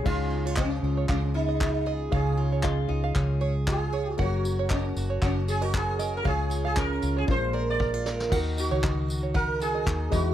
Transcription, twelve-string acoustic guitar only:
X:1
M:4/4
L:1/16
Q:"Swing 16ths" 1/4=116
K:Dbmix
V:1 name="Twelve-string acoustic guitar"
[D,A]2 E F E2 F2 A,2 A2 F2 A2 | [D,A]2 F2 E2 F2 A,2 A2 F2 A2 | [G,B]2 G2 D2 G2 D2 A B G2 B2 | [D,A]2 F2 D2 F2 B,,2 B2 E F B2 |
[K:Ebphr] E,2 E2 G2 E2 B2 G2 E2 =E,2 |]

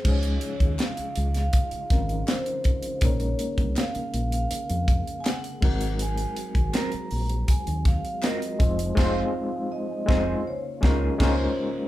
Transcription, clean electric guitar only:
X:1
M:4/4
L:1/8
Q:1/4=81
K:Db
V:1 name="Clean electric guitar"
z8 | z8 | z2 [G,CFB] z3 [G,CFB] z | [A,CEA] z2 [A,CEA] z [F,B,EA] [F,B,EA] z |]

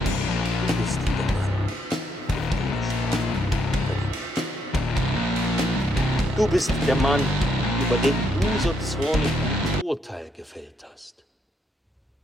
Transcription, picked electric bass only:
X:1
M:4/4
L:1/16
Q:"Swing" 1/4=98
K:Cm
V:1 name="Picked electric bass" clef=bass
C,,, B,,,4 C,,, C,,,2 C,,,2 z4 E,,,2 | C,,, B,,,4 C,,, C,,,2 C,,,2 z4 E,,,2 | C,,, B,,,4 C,,, C,,,2 C,,,2 z E,,,2 C,,, G,,,2 | C,,, B,,,4 C,,, C,,,2 C,,,2 z E,,,2 C,,, G,,,2 |]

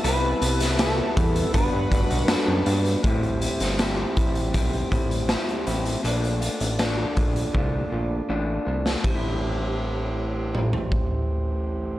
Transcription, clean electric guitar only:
X:1
M:4/4
L:1/8
Q:1/4=80
K:Ador
V:1 name="Clean electric guitar"
[C,G,B,E] [G,B,E] [C,G,B,E] [G,B,E] [G,,F,B,D] [F,B,D] [G,,F,B,D] [F,B,D] | [A,,G,CE] [G,CE] [A,,G,CE] [G,CE] [A,,G,CE] [G,CE] [A,,G,CE] [G,CE] | [_B,,A,D=F] [A,DF] [A,DF] [A,DF] [B,,A,DF] [A,DF] [A,DF] [A,DF] | [A,,G,CE]8 |]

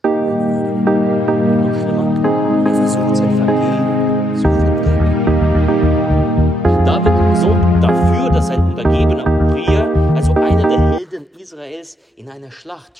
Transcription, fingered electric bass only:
X:1
M:4/4
L:1/16
Q:1/4=109
K:Eb
V:1 name="Fingered electric bass" clef=bass
z16 | z16 | E,, E,, z E,, E,, z E,, E,, E,, z E,, z D,, z E,, z | F,, F,, z F,, F,, z F,, F,, F,, z F,, z E,, z F,, z |
E,, E,, z E,, E,, z E,, z E,, E, E,, z F,, z E,, z |]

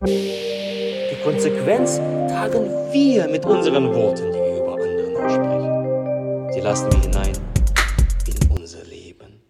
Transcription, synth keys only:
X:1
M:4/4
L:1/8
Q:1/4=140
K:Gm
V:1 name="Synth keys"
[G,GBd]6 [G,GBc]2 | [D,CFd]8 | [F,CGA]8 | [C,CEG]6- [C,CEG] [C,CEG] |
z8 |]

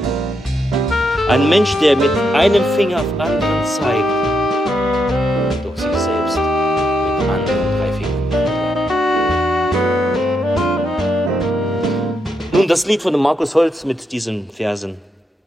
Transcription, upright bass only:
X:1
M:3/4
L:1/8
Q:"Swing" 1/4=142
K:Gm
V:1 name="Upright bass" clef=bass
B,,,2 C,,2 (3D,, B,,, G,,, | G,,2 F,,2 (3A,, G,, F,, | [K:Gphr] A,,,2 (3B,,, A,,, G,,, A,,, z | G,,,2 B,,, z ^C,,2 |
C,,2 D,,2 =E,,2 | E,,2 _D,,2 (3C,, B,,, G,,, | A,,,2 C,,2 B,,,2 | D,,2 =E,,2 ^F,,2 |
G,,2 F,,2 ^F,,2 | G,,2 =A,,2 D,, z |]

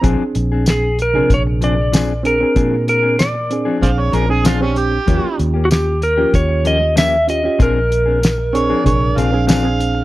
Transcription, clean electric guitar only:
X:1
M:4/4
L:1/16
Q:1/4=95
K:Bbmix
V:1 name="Clean electric guitar"
[F,CDA] z2 [CDA] z3 [F,CDA] z2 [F,CDA] z [F,CDA] z3 | [F,CDA] z2 [CDA] z3 [F,CDA] z2 [F,CDA] z [F,CDA] z3 | [F,B,_DG] z2 [B,DG] z3 [F,B,DG] z2 [F,B,DG] z [F,B,DG] z3 | [F,CDA] z2 [CDA] z3 [F,CDA] z2 [F,CDA] z [F,CDA] z3 |]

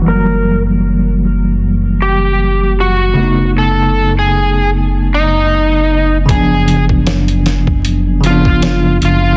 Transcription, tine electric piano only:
X:1
M:4/4
L:1/8
Q:"Swing 16ths" 1/4=77
K:C#phr
V:1 name="Tine electric piano" clef=bass
[E,F,=G,^A,]8 | [C,A,B,^D]8 | [C,^E,B,D]4- [C,E,B,D] [C,E,B,D]3 |]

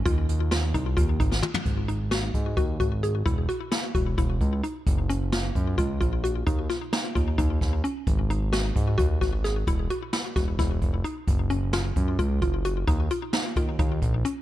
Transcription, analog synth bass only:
X:1
M:7/8
L:1/8
Q:1/4=131
K:Abmix
V:1 name="Analog synth bass" clef=bass
E,, E,, E,, C,, E,, A,,, z | A,,,3 A,, E,, A,,,2 | =E,,, z2 E,,, E,,, D,, z | G,,,3 G,, D,, B,,,2 |
E,, z2 E,, E,, E,, z | A,,,3 A,, E,, A,,,2 | =E,,, z2 E,,, E,,, F,,, z | G,,,3 G,, D,, G,,,2 |
E,, z2 E,, E,, B,,, z |]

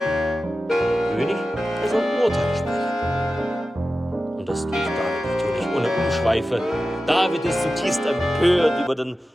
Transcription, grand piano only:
X:1
M:4/4
L:1/8
Q:"Swing" 1/4=162
K:Eblyd
V:1 name="Grand piano" clef=bass
E,,2 [F,G,_DE] z B,,,2 [F,G,DE] z | B,,,2 [_A,B,CD] z [F,,,F,,]2 [A,B,CD] z | F,,,2 [_A,B,CD] z [F,,,F,,]2 [A,B,CD] z | [E,,G,]2 [F,G,_DE] z B,,,2 [F,G,DE] z |
=E,,2 [G,^C=E] z B,,,2 [G,CE] z | [B,,,D,]2 [_A,B,CD] z F,,,2 [A,B,CD] z |]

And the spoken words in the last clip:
Und der König, er soll Urteile sprechen. Und das tut David natürlich ohne Umschweife. David ist zutiefst empört über den